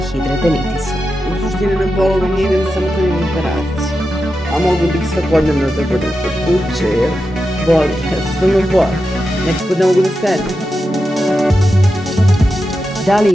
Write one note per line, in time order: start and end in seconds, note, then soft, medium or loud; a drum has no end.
0.00 2.41 F#1 medium
0.00 0.10 C#5 medium
0.08 0.24 C#3 medium
0.08 0.24 F#3 medium
0.08 0.24 A3 medium
0.08 0.24 F#4 medium
0.19 0.28 C#4 medium
0.19 0.28 F#4 medium
0.19 0.78 F#5 medium
0.30 0.46 C#3 medium
0.30 0.46 F#3 medium
0.30 0.46 A3 medium
0.30 0.46 F#4 medium
0.30 0.40 F#4 medium
0.42 0.48 A3 loud
0.42 0.51 C#5 loud
0.53 0.61 C#3 medium
0.53 0.61 F#3 medium
0.53 0.59 F#3 medium
0.53 0.61 A3 medium
0.53 0.61 F#4 medium
0.53 0.62 F#4 medium
0.64 0.73 A3 loud
0.64 0.73 F#4 medium
0.75 0.83 C#3 medium
0.75 0.83 F#3 medium
0.75 0.83 A3 medium
0.75 0.83 F#4 medium
0.75 0.84 A4 medium
0.86 0.94 C#3 medium
0.86 0.94 F#3 medium
0.86 0.94 A3 medium
0.86 0.94 F#4 medium
0.86 0.93 F#4 loud
0.86 0.96 F#4 medium
0.86 1.29 G#5 medium
0.98 1.13 C#3 medium
0.98 1.13 F#3 medium
0.98 1.13 A3 medium
0.98 1.13 F#4 medium
0.98 1.07 F#4 medium
1.09 1.18 G#4 medium
1.20 1.36 C#3 medium
1.20 1.36 F#3 medium
1.20 1.36 A3 medium
1.20 1.29 F#4 medium
1.20 1.36 F#4 medium
1.31 1.37 C#4 medium
1.31 1.40 F#4 medium
1.42 1.50 C#3 medium
1.42 1.50 F#3 medium
1.42 1.48 A3 medium
1.42 1.50 A3 medium
1.42 1.50 F#4 medium
1.42 1.51 F#4 medium
1.54 1.62 C#3 medium
1.54 1.57 F#3 loud
1.54 1.62 F#3 medium
1.54 1.62 A3 medium
1.54 1.62 F#4 medium
1.54 1.63 F#4 medium
1.65 1.81 C#3 medium
1.65 1.81 F#3 medium
1.65 1.68 A3 medium
1.65 1.81 A3 medium
1.65 1.74 F#4 medium
1.65 1.81 F#4 medium
1.76 1.82 F#4 medium
1.76 1.85 F#4 medium
1.87 2.03 C#3 medium
1.87 2.03 F#3 medium
1.87 2.03 A3 medium
1.87 2.03 F#4 medium
1.87 1.96 F#4 medium
1.99 2.08 C#4 medium
1.99 2.07 F#4 medium
2.10 2.25 C#3 medium
2.10 2.25 F#3 medium
2.10 2.25 A3 medium
2.10 2.25 F#4 medium
2.10 2.19 F#4 medium
2.21 2.27 A3 loud
2.21 2.30 F#4 medium
2.32 2.40 C#3 medium
2.32 2.38 F#3 medium
2.32 2.40 F#3 medium
2.32 2.40 A3 medium
2.32 2.40 F#4 medium
2.32 2.41 F#4 medium
2.43 5.99 D2 medium
2.43 2.52 A3 loud
2.43 3.01 D5 medium
2.43 2.52 D5 loud
2.55 2.62 D3 medium
2.55 2.62 F#3 medium
2.55 2.62 A3 medium
2.55 2.63 D4 medium
2.55 2.62 F#4 medium
2.66 2.73 D3 medium
2.66 2.73 F#3 medium
2.66 2.74 A3 medium
2.66 2.72 F#4 loud
2.66 2.73 F#4 medium
2.66 2.75 C#5 medium
2.77 2.92 D3 medium
2.77 2.92 F#3 medium
2.77 2.92 A3 medium
2.77 2.86 D4 medium
2.77 2.92 F#4 medium
2.88 2.97 A4 medium
2.99 3.15 D3 medium
2.99 3.15 F#3 medium
2.99 3.15 A3 medium
2.99 3.08 D4 medium
2.99 3.15 F#4 medium
3.10 3.16 D4 medium
3.10 3.19 D4 medium
3.10 3.69 B4 medium
3.22 3.29 D3 medium
3.22 3.29 F#3 medium
3.22 3.28 A3 medium
3.22 3.29 A3 medium
3.22 3.29 F#4 medium
3.22 3.31 A4 loud
3.33 3.41 D3 medium
3.33 3.41 F#3 medium
3.33 3.36 F#3 loud
3.33 3.41 A3 medium
3.33 3.42 D4 medium
3.33 3.41 F#4 medium
3.44 3.60 D3 medium
3.44 3.60 F#3 medium
3.44 3.48 A3 medium
3.44 3.60 A3 medium
3.44 3.53 D4 medium
3.44 3.60 F#4 medium
3.55 3.64 D4 medium
3.55 3.61 F#4 medium
3.66 3.82 D3 medium
3.66 3.82 F#3 medium
3.66 3.82 A3 medium
3.66 3.82 F#4 medium
3.78 3.87 D4 medium
3.78 4.36 D5 medium
3.89 4.05 D3 medium
3.89 4.05 F#3 medium
3.89 4.04 A3 medium
3.89 3.98 D4 medium
3.89 4.04 F#4 medium
4.00 4.06 A3 loud
4.00 4.09 D5 medium
4.11 4.19 D3 medium
4.11 4.19 F#3 medium
4.11 4.17 F#3 medium
4.11 4.19 A3 medium
4.11 4.20 D4 medium
4.11 4.19 F#4 medium
4.22 4.31 A3 loud
4.22 4.31 D4 medium
4.33 4.41 D3 medium
4.33 4.41 F#3 medium
4.33 4.41 A3 medium
4.33 4.41 F#4 medium
4.33 4.42 B4 medium
4.45 4.53 D3 medium
4.45 4.53 F#3 medium
4.45 4.53 A3 medium
4.45 4.54 D4 medium
4.45 4.53 F#4 medium
4.45 4.51 F#4 loud
4.45 4.87 F5 medium
4.56 4.71 D3 medium
4.56 4.71 F#3 medium
4.56 4.71 A3 medium
4.56 4.65 D4 medium
4.56 4.71 F#4 medium
4.67 4.76 A4 medium
4.78 4.94 D3 medium
4.78 4.94 F#3 medium
4.78 4.94 A3 medium
4.78 4.87 D4 medium
4.78 4.94 F#4 medium
4.89 4.98 D4 medium
4.89 4.96 D4 medium
5.01 5.08 D3 medium
5.01 5.08 F#3 medium
5.01 5.09 A3 medium
5.01 5.07 A3 medium
5.01 5.10 D4 medium
5.01 5.08 F#4 medium
5.12 5.20 D3 medium
5.12 5.15 F#3 loud
5.12 5.20 F#3 medium
5.12 5.20 A3 medium
5.12 5.20 F#4 medium
5.12 5.21 A4 medium
5.23 5.39 D3 medium
5.23 5.39 F#3 medium
5.23 5.39 A3 medium
5.23 5.27 A3 medium
5.23 5.32 D4 medium
5.23 5.39 F#4 medium
5.34 5.43 D4 medium
5.34 5.40 F#4 medium
5.45 5.61 D3 medium
5.45 5.61 F#3 medium
5.45 5.61 A3 medium
5.45 5.61 F#4 medium
5.45 5.54 A4 medium
5.57 5.66 D4 medium
5.68 5.83 D3 medium
5.68 5.83 F#3 medium
5.68 5.83 A3 medium
5.68 5.83 F#4 medium
5.68 5.77 D5 medium
5.79 5.85 A3 loud
5.79 5.88 D4 medium
5.90 5.98 D3 medium
5.90 5.98 F#3 medium
5.90 5.96 F#3 medium
5.90 5.98 A3 medium
5.90 5.99 D4 medium
5.90 5.98 F#4 medium
6.01 9.57 B1 medium
6.01 6.11 D#4 medium
6.01 6.10 D#5 loud
6.01 6.60 D#5 medium
6.12 6.20 C#3 medium
6.12 6.20 F#3 medium
6.12 6.20 B3 medium
6.12 6.20 D#4 medium
6.12 6.22 F#4 medium
6.24 6.32 C#3 medium
6.24 6.32 F#3 medium
6.24 6.32 B3 medium
6.24 6.30 C#4 loud
6.24 6.32 D#4 medium
6.24 6.33 C#5 medium
6.35 6.51 C#3 loud
6.35 6.51 F#3 medium
6.35 6.51 B3 medium
6.35 6.51 D#4 medium
6.35 6.44 F#4 medium
6.46 6.55 A4 medium
6.57 6.73 C#3 medium
6.57 6.73 F#3 medium
6.57 6.73 B3 medium
6.57 6.73 D#4 medium
6.57 6.66 F#4 medium
6.69 6.75 B3 medium
6.69 6.78 F#4 medium
6.69 7.27 B4 medium
6.80 6.88 C#3 medium
6.80 6.88 F#3 medium
6.80 6.86 F#3 medium
6.80 6.88 B3 medium
6.80 6.88 D#4 medium
6.80 6.89 A4 medium
6.91 6.99 C#3 medium
6.91 6.95 D#3 loud
6.91 6.99 F#3 medium
6.91 6.99 B3 medium
6.91 6.99 D#4 medium
6.91 7.00 F#4 medium
7.02 7.18 C#3 medium
7.02 7.18 F#3 medium
7.02 7.18 B3 medium
7.02 7.18 D#4 medium
7.02 7.06 D#4 medium
7.02 7.11 F#4 medium
7.13 7.19 C#4 medium
7.13 7.22 F#4 medium
7.24 7.40 C#3 medium
7.24 7.40 F#3 medium
7.24 7.40 B3 medium
7.24 7.40 D#4 medium
7.36 7.45 B3 medium
7.36 7.45 F#4 medium
7.36 7.94 D#5 medium
7.47 7.63 C#3 medium
7.47 7.62 F#3 medium
7.47 7.63 B3 medium
7.47 7.63 D#4 medium
7.47 7.56 F#4 medium
7.58 7.64 F#3 loud
7.58 7.67 D#5 medium
7.69 7.77 C#3 medium
7.69 7.75 D#3 medium
7.69 7.77 F#3 medium
7.69 7.77 B3 medium
7.69 7.77 D#4 medium
7.69 7.78 F#4 medium
7.81 7.90 D#4 loud
7.81 7.90 F#4 medium
7.92 8.00 C#3 medium
7.92 8.00 F#3 medium
7.92 8.00 A3 medium
7.92 8.00 D#4 medium
7.92 8.01 B4 medium
8.03 8.11 C#3 medium
8.03 8.11 F#3 medium
8.03 8.11 A3 medium
8.03 8.09 C#4 loud
8.03 8.11 D#4 medium
8.03 8.12 F#4 medium
8.03 8.45 F#5 medium
8.14 8.30 C#3 medium
8.14 8.30 F#3 medium
8.14 8.30 A3 loud
8.14 8.30 D#4 medium
8.14 8.23 F#4 medium
8.25 8.34 A4 medium
8.37 8.52 C#3 medium
8.37 8.52 F#3 medium
8.37 8.52 A3 medium
8.37 8.52 D#4 medium
8.37 8.46 F#4 medium
8.48 8.54 B3 medium
8.48 8.57 F#4 medium
8.59 8.67 C#3 medium
8.59 8.67 F#3 medium
8.59 8.65 F#3 medium
8.59 8.67 A3 medium
8.59 8.67 D#4 medium
8.59 8.68 F#4 medium
8.70 8.78 C#3 medium
8.70 8.74 D#3 loud
8.70 8.78 F#3 medium
8.70 8.78 A3 medium
8.70 8.78 D#4 medium
8.70 8.79 A4 medium
8.70 reverse cymbal medium
8.81 8.97 C#3 medium
8.81 8.97 F#3 medium
8.81 8.97 A3 medium
8.81 8.97 D#4 medium
8.81 8.85 D#4 medium
8.81 8.90 F#4 medium
8.92 8.98 D#3 medium
8.92 9.01 F#4 medium
9.04 9.19 C#3 medium
9.04 9.19 F#3 medium
9.04 9.19 A3 medium
9.04 9.19 D#4 medium
9.04 9.13 C#5 medium
9.15 9.21 B3 medium
9.15 9.24 F#4 medium
9.26 9.42 C#3 medium
9.26 9.42 F#3 medium
9.26 9.42 A3 medium
9.26 9.42 D#4 medium
9.26 9.35 D#5 medium
9.37 9.46 F#4 medium
9.48 9.56 C#3 medium
9.48 9.56 F#3 medium
9.48 9.56 A3 medium
9.48 9.57 C#4 medium
9.48 9.56 D#4 medium
9.48 9.57 F#4 medium
9.60 9.69 A3 loud
9.60 9.69 C#5 loud
9.60 closed hi-hat medium
9.71 9.79 C#3 medium
9.71 9.79 F#3 medium
9.71 9.79 A3 medium
9.71 9.79 F#4 medium
9.71 9.80 F#4 medium
9.71 closed hi-hat soft
9.82 9.90 C#3 medium
9.82 9.90 F#3 medium
9.82 9.90 A3 medium
9.82 9.90 F#4 medium
9.82 9.88 F#4 loud
9.82 9.91 B4 medium
9.82 open hi-hat loud
9.93 10.09 C#3 medium
9.93 10.09 F#3 medium
9.93 10.09 A3 medium
9.93 10.09 F#4 medium
9.93 10.02 F#4 medium
9.93 closed hi-hat soft
10.04 10.13 G#4 medium
10.04 closed hi-hat medium
10.16 10.31 C#3 medium
10.16 10.31 F#3 medium
10.16 10.31 A3 medium
10.16 10.31 F#4 medium
10.16 10.25 F#4 medium
10.16 closed hi-hat soft
10.27 10.33 C#4 medium
10.27 10.36 F#4 medium
10.27 open hi-hat medium
10.38 10.46 C#3 medium
10.38 10.46 F#3 medium
10.38 10.46 A3 medium
10.38 10.44 A3 medium
10.38 10.46 F#4 medium
10.38 10.47 G#4 medium
10.38 closed hi-hat soft
10.49 10.57 C#3 medium
10.49 10.53 F#3 loud
10.49 10.57 F#3 medium
10.49 10.57 A3 medium
10.49 10.58 F#4 medium
10.49 10.57 F#4 medium
10.49 closed hi-hat medium
10.60 10.76 C#3 medium
10.60 10.76 F#3 medium
10.60 10.76 A3 medium
10.60 10.64 A3 medium
10.60 10.76 F#4 medium
10.60 10.69 F#4 medium
10.60 closed hi-hat soft
10.72 10.80 F#4 medium
10.72 10.78 F#4 medium
10.72 open hi-hat medium
10.83 10.98 C#3 medium
10.83 10.98 F#3 medium
10.83 10.98 A3 medium
10.83 10.98 F#4 medium
10.83 closed hi-hat soft
10.94 11.03 C#4 medium
10.94 11.03 F#4 medium
10.94 closed hi-hat medium
11.05 11.21 C#3 medium
11.05 11.21 F#3 medium
11.05 11.21 A3 medium
11.05 11.21 F#4 medium
11.05 11.14 F#4 medium
11.05 closed hi-hat soft
11.16 11.22 A3 loud
11.16 11.25 C#5 medium
11.16 open hi-hat loud
11.27 11.35 C#3 medium
11.27 11.35 F#3 medium
11.27 11.34 F#3 medium
11.27 11.35 A3 medium
11.27 11.35 F#4 medium
11.27 11.37 F#4 medium
11.27 closed hi-hat soft
11.39 11.48 A3 loud
11.39 11.48 F#4 medium
11.39 closed hi-hat medium
11.50 11.58 C#3 medium
11.50 11.58 F#3 medium
11.50 11.58 A3 medium
11.50 11.58 F#4 medium
11.50 11.59 A4 medium
11.50 closed hi-hat soft
11.61 11.69 C#3 medium
11.61 11.69 F#3 medium
11.61 11.69 A3 medium
11.61 11.69 F#4 medium
11.61 11.67 F#4 loud
11.61 11.70 F#4 medium
11.61 open hi-hat loud
11.72 11.88 C#3 loud
11.72 11.88 F#3 medium
11.72 11.88 A3 medium
11.72 11.88 F#4 medium
11.72 11.81 F#4 medium
11.72 closed hi-hat soft
11.84 11.93 G#4 medium
11.84 closed hi-hat medium
11.95 12.10 C#3 medium
11.95 12.10 F#3 medium
11.95 12.10 A3 medium
11.95 12.10 F#4 medium
11.95 12.04 F#4 medium
11.95 closed hi-hat soft
12.06 12.12 C#4 medium
12.06 12.15 F#4 medium
12.06 open hi-hat loud
12.17 12.25 C#3 medium
12.17 12.25 F#3 medium
12.17 12.25 A3 medium
12.17 12.23 A3 medium
12.17 12.25 F#4 medium
12.17 12.26 F#4 medium
12.17 closed hi-hat soft
12.28 12.36 C#3 medium
12.28 12.36 F#3 medium
12.28 12.32 F#3 loud
12.28 12.36 A3 medium
12.28 12.36 F#4 medium
12.28 12.37 G#4 loud
12.28 closed hi-hat medium
12.39 12.55 C#3 medium
12.39 12.55 F#3 medium
12.39 12.55 A3 medium
12.39 12.43 A3 medium
12.39 12.55 F#4 medium
12.39 12.48 F#4 medium
12.39 closed hi-hat soft
12.51 12.60 F#4 medium
12.51 12.57 F#4 medium
12.51 open hi-hat loud
12.62 12.77 C#3 medium
12.62 12.77 F#3 medium
12.62 12.77 A3 medium
12.62 12.77 F#4 medium
12.62 12.71 G#4 medium
12.62 closed hi-hat soft
12.73 12.82 C#4 medium
12.73 12.82 F#4 medium
12.73 closed hi-hat medium
12.84 13.00 C#3 medium
12.84 13.00 F#3 medium
12.84 13.00 A3 medium
12.84 13.00 F#4 medium
12.84 12.93 C#5 loud
12.84 closed hi-hat soft
12.95 13.01 A3 loud
12.95 13.04 F#4 medium
12.95 open hi-hat loud
13.07 13.14 C#3 medium
13.07 13.14 F#3 medium
13.07 13.13 F#3 medium
13.07 13.14 A3 medium
13.07 13.14 F#4 medium
13.07 13.16 F#4 medium
13.07 closed hi-hat soft
13.18 13.27 A3 loud
13.18 13.27 C#5 loud
13.18 closed hi-hat medium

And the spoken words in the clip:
hidradenitisom? U suštini na bolovanje idem samo kad imam operacije. A mogla bih svakodnevno da budem kod kuće jer boli, jednostavno boli. Neki put ne mogu da sedim. Da li